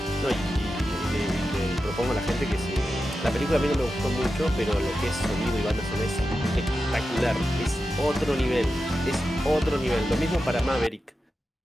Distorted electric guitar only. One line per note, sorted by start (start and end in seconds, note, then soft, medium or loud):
0.00 0.78 G2 medium
0.00 0.79 D3 loud
0.00 0.79 G3 loud
0.79 1.76 F2 loud
0.79 1.77 C3 loud
0.79 1.77 F3 loud
1.77 2.74 G2 medium
1.77 2.74 D3 loud
1.77 2.75 G3 loud
2.75 3.72 C3 loud
2.75 3.72 G3 loud
2.75 3.73 C4 loud
3.72 4.69 G2 medium
3.72 4.70 D3 loud
3.72 4.71 G3 loud
4.71 5.68 F2 loud
4.71 5.69 C3 loud
4.71 5.69 F3 loud
5.68 6.66 G2 medium
5.68 6.66 D3 medium
5.68 6.67 G3 loud
6.67 7.64 C3 loud
6.67 7.65 G3 loud
6.67 7.66 C4 loud
7.65 8.61 G2 medium
7.65 8.63 D3 loud
7.65 8.63 G3 loud
8.62 9.59 F2 medium
8.62 9.60 C3 medium
8.62 9.61 F3 loud
9.59 10.57 G2 loud
9.59 10.57 D3 loud
9.59 10.58 G3 loud
10.57 10.87 C3 loud
10.57 10.87 G3 loud
10.57 10.87 C4 loud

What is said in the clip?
No, y, y, le, propongo a la gente que si... La película a mí no me gustó mucho, pero lo que es sonido y banda sonora es espectacular, es otro nivel, es otro nivel. Lo mismo para Maverick.